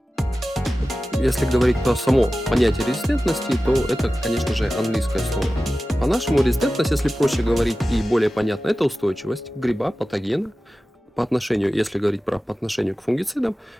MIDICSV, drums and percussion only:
0, 0, Header, 1, 2, 480
1, 0, Start_track
1, 0, Key_signature, 6, "major"
1, 0, Tempo, 476190
1, 185, Time_signature, 4, 2, 24, 8
1, 12161, End_track
2, 0, Start_track
2, 0, Title_t, "Drums"
2, 185, Note_on_c, 9, 36, 122
2, 185, Note_on_c, 9, 42, 59
2, 189, Note_off_c, 9, 42, 0
2, 189, Note_on_c, 9, 42, 79
2, 191, Note_on_c, 9, 82, 47
2, 286, Note_off_c, 9, 36, 0
2, 289, Note_off_c, 9, 42, 0
2, 292, Note_off_c, 9, 82, 0
2, 326, Note_on_c, 9, 38, 65
2, 329, Note_on_c, 9, 82, 33
2, 422, Note_on_c, 9, 42, 71
2, 426, Note_on_c, 9, 46, 108
2, 427, Note_off_c, 9, 38, 0
2, 430, Note_off_c, 9, 82, 0
2, 432, Note_on_c, 9, 82, 83
2, 523, Note_off_c, 9, 42, 0
2, 527, Note_off_c, 9, 46, 0
2, 533, Note_off_c, 9, 82, 0
2, 564, Note_on_c, 9, 42, 66
2, 570, Note_on_c, 9, 82, 34
2, 655, Note_off_c, 9, 42, 0
2, 655, Note_on_c, 9, 42, 91
2, 663, Note_on_c, 9, 38, 105
2, 665, Note_on_c, 9, 36, 127
2, 666, Note_off_c, 9, 38, 0
2, 666, Note_off_c, 9, 42, 0
2, 666, Note_on_c, 9, 38, 127
2, 666, Note_on_c, 9, 42, 61
2, 671, Note_off_c, 9, 82, 0
2, 672, Note_on_c, 9, 82, 46
2, 765, Note_off_c, 9, 36, 0
2, 767, Note_off_c, 9, 38, 0
2, 767, Note_off_c, 9, 42, 0
2, 772, Note_off_c, 9, 82, 0
2, 803, Note_on_c, 9, 38, 43
2, 904, Note_off_c, 9, 38, 0
2, 905, Note_on_c, 9, 42, 60
2, 906, Note_on_c, 9, 46, 97
2, 909, Note_on_c, 9, 38, 46
2, 911, Note_on_c, 9, 82, 79
2, 1006, Note_off_c, 9, 42, 0
2, 1006, Note_off_c, 9, 46, 0
2, 1010, Note_off_c, 9, 38, 0
2, 1012, Note_off_c, 9, 82, 0
2, 1043, Note_on_c, 9, 42, 72
2, 1049, Note_on_c, 9, 82, 33
2, 1140, Note_off_c, 9, 42, 0
2, 1140, Note_on_c, 9, 42, 90
2, 1144, Note_on_c, 9, 36, 120
2, 1145, Note_off_c, 9, 42, 0
2, 1145, Note_on_c, 9, 42, 59
2, 1149, Note_off_c, 9, 82, 0
2, 1151, Note_on_c, 9, 82, 47
2, 1245, Note_off_c, 9, 36, 0
2, 1246, Note_off_c, 9, 42, 0
2, 1251, Note_off_c, 9, 82, 0
2, 1283, Note_on_c, 9, 38, 54
2, 1289, Note_on_c, 9, 82, 32
2, 1383, Note_on_c, 9, 42, 58
2, 1384, Note_off_c, 9, 38, 0
2, 1386, Note_on_c, 9, 46, 109
2, 1390, Note_off_c, 9, 82, 0
2, 1392, Note_on_c, 9, 82, 79
2, 1484, Note_off_c, 9, 42, 0
2, 1487, Note_off_c, 9, 46, 0
2, 1492, Note_off_c, 9, 82, 0
2, 1524, Note_on_c, 9, 42, 69
2, 1530, Note_on_c, 9, 82, 32
2, 1624, Note_on_c, 9, 36, 121
2, 1625, Note_off_c, 9, 42, 0
2, 1625, Note_on_c, 9, 42, 96
2, 1626, Note_off_c, 9, 42, 0
2, 1626, Note_on_c, 9, 42, 57
2, 1627, Note_on_c, 9, 38, 127
2, 1630, Note_off_c, 9, 82, 0
2, 1632, Note_on_c, 9, 82, 45
2, 1725, Note_off_c, 9, 36, 0
2, 1727, Note_off_c, 9, 42, 0
2, 1728, Note_off_c, 9, 38, 0
2, 1733, Note_off_c, 9, 82, 0
2, 1766, Note_on_c, 9, 38, 52
2, 1865, Note_on_c, 9, 46, 98
2, 1867, Note_off_c, 9, 38, 0
2, 1870, Note_on_c, 9, 42, 69
2, 1871, Note_on_c, 9, 82, 80
2, 1966, Note_off_c, 9, 46, 0
2, 1971, Note_off_c, 9, 42, 0
2, 1972, Note_off_c, 9, 82, 0
2, 2002, Note_on_c, 9, 42, 70
2, 2008, Note_on_c, 9, 82, 33
2, 2103, Note_off_c, 9, 42, 0
2, 2104, Note_on_c, 9, 36, 127
2, 2105, Note_on_c, 9, 42, 56
2, 2106, Note_off_c, 9, 42, 0
2, 2106, Note_on_c, 9, 42, 80
2, 2109, Note_off_c, 9, 82, 0
2, 2110, Note_on_c, 9, 82, 47
2, 2205, Note_off_c, 9, 36, 0
2, 2207, Note_off_c, 9, 42, 0
2, 2211, Note_off_c, 9, 82, 0
2, 2239, Note_on_c, 9, 42, 49
2, 2248, Note_on_c, 9, 82, 32
2, 2340, Note_off_c, 9, 42, 0
2, 2343, Note_on_c, 9, 42, 66
2, 2345, Note_on_c, 9, 46, 118
2, 2349, Note_off_c, 9, 82, 0
2, 2350, Note_on_c, 9, 82, 77
2, 2444, Note_off_c, 9, 42, 0
2, 2445, Note_off_c, 9, 46, 0
2, 2451, Note_off_c, 9, 82, 0
2, 2483, Note_on_c, 9, 42, 66
2, 2488, Note_on_c, 9, 82, 32
2, 2583, Note_off_c, 9, 42, 0
2, 2583, Note_on_c, 9, 38, 117
2, 2584, Note_on_c, 9, 36, 127
2, 2585, Note_on_c, 9, 42, 56
2, 2586, Note_off_c, 9, 38, 0
2, 2586, Note_off_c, 9, 42, 0
2, 2586, Note_on_c, 9, 38, 127
2, 2586, Note_on_c, 9, 42, 91
2, 2589, Note_off_c, 9, 82, 0
2, 2591, Note_on_c, 9, 82, 48
2, 2685, Note_off_c, 9, 36, 0
2, 2687, Note_off_c, 9, 38, 0
2, 2687, Note_off_c, 9, 42, 0
2, 2692, Note_off_c, 9, 82, 0
2, 2826, Note_on_c, 9, 42, 73
2, 2826, Note_on_c, 9, 46, 98
2, 2831, Note_on_c, 9, 82, 76
2, 2926, Note_off_c, 9, 46, 0
2, 2927, Note_off_c, 9, 42, 0
2, 2932, Note_off_c, 9, 82, 0
2, 2962, Note_on_c, 9, 42, 66
2, 2968, Note_on_c, 9, 82, 31
2, 3063, Note_off_c, 9, 42, 0
2, 3065, Note_on_c, 9, 36, 126
2, 3065, Note_on_c, 9, 42, 57
2, 3068, Note_off_c, 9, 42, 0
2, 3068, Note_on_c, 9, 42, 82
2, 3069, Note_off_c, 9, 82, 0
2, 3071, Note_on_c, 9, 82, 45
2, 3165, Note_off_c, 9, 36, 0
2, 3169, Note_off_c, 9, 42, 0
2, 3172, Note_off_c, 9, 82, 0
2, 3194, Note_on_c, 9, 38, 51
2, 3209, Note_on_c, 9, 82, 30
2, 3295, Note_off_c, 9, 38, 0
2, 3306, Note_on_c, 9, 46, 112
2, 3307, Note_on_c, 9, 42, 69
2, 3309, Note_off_c, 9, 82, 0
2, 3311, Note_on_c, 9, 82, 77
2, 3406, Note_off_c, 9, 46, 0
2, 3408, Note_off_c, 9, 42, 0
2, 3412, Note_off_c, 9, 82, 0
2, 3441, Note_on_c, 9, 42, 38
2, 3444, Note_off_c, 9, 42, 0
2, 3444, Note_on_c, 9, 42, 67
2, 3449, Note_on_c, 9, 82, 34
2, 3541, Note_off_c, 9, 42, 0
2, 3541, Note_on_c, 9, 38, 124
2, 3541, Note_on_c, 9, 42, 87
2, 3545, Note_on_c, 9, 36, 127
2, 3546, Note_off_c, 9, 38, 0
2, 3546, Note_off_c, 9, 42, 0
2, 3546, Note_on_c, 9, 38, 122
2, 3546, Note_on_c, 9, 42, 54
2, 3550, Note_off_c, 9, 82, 0
2, 3551, Note_on_c, 9, 82, 44
2, 3645, Note_off_c, 9, 36, 0
2, 3646, Note_off_c, 9, 42, 0
2, 3647, Note_off_c, 9, 38, 0
2, 3652, Note_off_c, 9, 82, 0
2, 3782, Note_on_c, 9, 42, 69
2, 3785, Note_on_c, 9, 46, 98
2, 3790, Note_on_c, 9, 82, 77
2, 3883, Note_off_c, 9, 42, 0
2, 3885, Note_off_c, 9, 46, 0
2, 3891, Note_off_c, 9, 82, 0
2, 3923, Note_on_c, 9, 42, 67
2, 3929, Note_on_c, 9, 82, 32
2, 4024, Note_off_c, 9, 42, 0
2, 4024, Note_on_c, 9, 42, 53
2, 4025, Note_on_c, 9, 36, 125
2, 4028, Note_off_c, 9, 42, 0
2, 4028, Note_on_c, 9, 42, 87
2, 4030, Note_off_c, 9, 82, 0
2, 4030, Note_on_c, 9, 82, 48
2, 4125, Note_off_c, 9, 36, 0
2, 4129, Note_off_c, 9, 42, 0
2, 4131, Note_off_c, 9, 82, 0
2, 4169, Note_on_c, 9, 82, 33
2, 4173, Note_on_c, 9, 38, 52
2, 4265, Note_on_c, 9, 46, 120
2, 4266, Note_on_c, 9, 42, 68
2, 4270, Note_off_c, 9, 82, 0
2, 4271, Note_on_c, 9, 82, 83
2, 4274, Note_off_c, 9, 38, 0
2, 4366, Note_off_c, 9, 46, 0
2, 4367, Note_off_c, 9, 42, 0
2, 4372, Note_off_c, 9, 82, 0
2, 4402, Note_on_c, 9, 42, 61
2, 4408, Note_on_c, 9, 82, 32
2, 4501, Note_on_c, 9, 38, 113
2, 4502, Note_off_c, 9, 42, 0
2, 4502, Note_on_c, 9, 42, 85
2, 4505, Note_off_c, 9, 38, 0
2, 4505, Note_off_c, 9, 42, 0
2, 4505, Note_on_c, 9, 36, 127
2, 4505, Note_on_c, 9, 38, 127
2, 4505, Note_on_c, 9, 42, 58
2, 4509, Note_off_c, 9, 82, 0
2, 4510, Note_on_c, 9, 82, 49
2, 4605, Note_off_c, 9, 42, 0
2, 4606, Note_off_c, 9, 36, 0
2, 4606, Note_off_c, 9, 38, 0
2, 4611, Note_off_c, 9, 82, 0
2, 4642, Note_on_c, 9, 38, 47
2, 4740, Note_on_c, 9, 42, 68
2, 4743, Note_off_c, 9, 38, 0
2, 4745, Note_on_c, 9, 46, 100
2, 4750, Note_on_c, 9, 82, 77
2, 4841, Note_off_c, 9, 42, 0
2, 4845, Note_off_c, 9, 46, 0
2, 4851, Note_off_c, 9, 82, 0
2, 4882, Note_on_c, 9, 42, 67
2, 4888, Note_on_c, 9, 82, 31
2, 4980, Note_off_c, 9, 42, 0
2, 4980, Note_on_c, 9, 42, 87
2, 4984, Note_off_c, 9, 42, 0
2, 4984, Note_on_c, 9, 42, 57
2, 4985, Note_on_c, 9, 36, 127
2, 4989, Note_off_c, 9, 82, 0
2, 4990, Note_on_c, 9, 82, 45
2, 5085, Note_off_c, 9, 36, 0
2, 5085, Note_off_c, 9, 42, 0
2, 5091, Note_off_c, 9, 82, 0
2, 5123, Note_on_c, 9, 38, 55
2, 5128, Note_on_c, 9, 82, 29
2, 5224, Note_off_c, 9, 38, 0
2, 5224, Note_on_c, 9, 46, 111
2, 5227, Note_on_c, 9, 42, 61
2, 5229, Note_off_c, 9, 82, 0
2, 5230, Note_on_c, 9, 82, 72
2, 5325, Note_off_c, 9, 46, 0
2, 5328, Note_off_c, 9, 42, 0
2, 5331, Note_off_c, 9, 82, 0
2, 5362, Note_on_c, 9, 42, 64
2, 5368, Note_on_c, 9, 82, 32
2, 5461, Note_on_c, 9, 38, 113
2, 5463, Note_off_c, 9, 42, 0
2, 5464, Note_off_c, 9, 38, 0
2, 5464, Note_on_c, 9, 38, 123
2, 5464, Note_on_c, 9, 42, 100
2, 5465, Note_on_c, 9, 36, 122
2, 5469, Note_off_c, 9, 82, 0
2, 5470, Note_on_c, 9, 82, 45
2, 5565, Note_off_c, 9, 38, 0
2, 5565, Note_off_c, 9, 42, 0
2, 5566, Note_off_c, 9, 36, 0
2, 5570, Note_off_c, 9, 82, 0
2, 5602, Note_on_c, 9, 38, 51
2, 5703, Note_off_c, 9, 38, 0
2, 5704, Note_on_c, 9, 46, 99
2, 5706, Note_on_c, 9, 42, 72
2, 5710, Note_on_c, 9, 82, 78
2, 5805, Note_off_c, 9, 46, 0
2, 5807, Note_off_c, 9, 42, 0
2, 5811, Note_off_c, 9, 82, 0
2, 5843, Note_on_c, 9, 42, 68
2, 5849, Note_on_c, 9, 82, 32
2, 5944, Note_off_c, 9, 42, 0
2, 5945, Note_on_c, 9, 36, 127
2, 5945, Note_on_c, 9, 42, 55
2, 5946, Note_off_c, 9, 42, 0
2, 5946, Note_on_c, 9, 42, 100
2, 5950, Note_off_c, 9, 82, 0
2, 5951, Note_on_c, 9, 82, 48
2, 6046, Note_off_c, 9, 36, 0
2, 6047, Note_off_c, 9, 42, 0
2, 6051, Note_off_c, 9, 82, 0
2, 6076, Note_on_c, 9, 42, 40
2, 6089, Note_on_c, 9, 82, 32
2, 6177, Note_off_c, 9, 42, 0
2, 6183, Note_on_c, 9, 42, 68
2, 6184, Note_on_c, 9, 46, 118
2, 6189, Note_off_c, 9, 82, 0
2, 6190, Note_on_c, 9, 82, 81
2, 6284, Note_off_c, 9, 42, 0
2, 6285, Note_off_c, 9, 46, 0
2, 6291, Note_off_c, 9, 82, 0
2, 6322, Note_on_c, 9, 42, 61
2, 6328, Note_on_c, 9, 82, 32
2, 6423, Note_off_c, 9, 42, 0
2, 6425, Note_on_c, 9, 36, 127
2, 6425, Note_on_c, 9, 42, 53
2, 6426, Note_on_c, 9, 38, 127
2, 6427, Note_off_c, 9, 42, 0
2, 6427, Note_on_c, 9, 42, 85
2, 6429, Note_off_c, 9, 38, 0
2, 6429, Note_off_c, 9, 82, 0
2, 6429, Note_on_c, 9, 38, 125
2, 6431, Note_on_c, 9, 82, 48
2, 6526, Note_off_c, 9, 36, 0
2, 6527, Note_off_c, 9, 42, 0
2, 6530, Note_off_c, 9, 38, 0
2, 6532, Note_off_c, 9, 82, 0
2, 6656, Note_on_c, 9, 38, 58
2, 6665, Note_on_c, 9, 46, 98
2, 6669, Note_on_c, 9, 42, 66
2, 6671, Note_on_c, 9, 82, 80
2, 6757, Note_off_c, 9, 38, 0
2, 6766, Note_off_c, 9, 46, 0
2, 6770, Note_off_c, 9, 42, 0
2, 6771, Note_off_c, 9, 82, 0
2, 6804, Note_on_c, 9, 42, 62
2, 6809, Note_on_c, 9, 82, 32
2, 6904, Note_off_c, 9, 42, 0
2, 6905, Note_on_c, 9, 36, 127
2, 6906, Note_on_c, 9, 42, 54
2, 6907, Note_off_c, 9, 42, 0
2, 6907, Note_on_c, 9, 42, 81
2, 6910, Note_off_c, 9, 82, 0
2, 6911, Note_on_c, 9, 82, 46
2, 7006, Note_off_c, 9, 36, 0
2, 7008, Note_off_c, 9, 42, 0
2, 7012, Note_off_c, 9, 82, 0
2, 7038, Note_on_c, 9, 38, 52
2, 7049, Note_on_c, 9, 82, 30
2, 7137, Note_on_c, 9, 42, 72
2, 7139, Note_off_c, 9, 38, 0
2, 7145, Note_on_c, 9, 46, 112
2, 7150, Note_off_c, 9, 82, 0
2, 7151, Note_on_c, 9, 82, 79
2, 7238, Note_off_c, 9, 42, 0
2, 7246, Note_off_c, 9, 46, 0
2, 7252, Note_off_c, 9, 82, 0
2, 7283, Note_on_c, 9, 42, 64
2, 7287, Note_off_c, 9, 42, 0
2, 7287, Note_on_c, 9, 42, 40
2, 7289, Note_on_c, 9, 82, 33
2, 7385, Note_on_c, 9, 36, 123
2, 7386, Note_off_c, 9, 42, 0
2, 7386, Note_on_c, 9, 38, 117
2, 7386, Note_on_c, 9, 42, 54
2, 7387, Note_off_c, 9, 38, 0
2, 7387, Note_off_c, 9, 42, 0
2, 7387, Note_on_c, 9, 38, 118
2, 7387, Note_on_c, 9, 42, 102
2, 7390, Note_off_c, 9, 82, 0
2, 7391, Note_on_c, 9, 82, 45
2, 7486, Note_off_c, 9, 36, 0
2, 7488, Note_off_c, 9, 38, 0
2, 7488, Note_off_c, 9, 42, 0
2, 7492, Note_off_c, 9, 82, 0
2, 7625, Note_on_c, 9, 46, 100
2, 7626, Note_on_c, 9, 42, 67
2, 7631, Note_on_c, 9, 82, 83
2, 7726, Note_off_c, 9, 46, 0
2, 7727, Note_off_c, 9, 42, 0
2, 7732, Note_off_c, 9, 82, 0
2, 7764, Note_on_c, 9, 42, 61
2, 7770, Note_on_c, 9, 82, 32
2, 7865, Note_off_c, 9, 42, 0
2, 7866, Note_on_c, 9, 36, 114
2, 7866, Note_on_c, 9, 49, 97
2, 7870, Note_off_c, 9, 82, 0
2, 7966, Note_off_c, 9, 49, 0
2, 7967, Note_off_c, 9, 36, 0
2, 12161, End_track
0, 0, End_of_file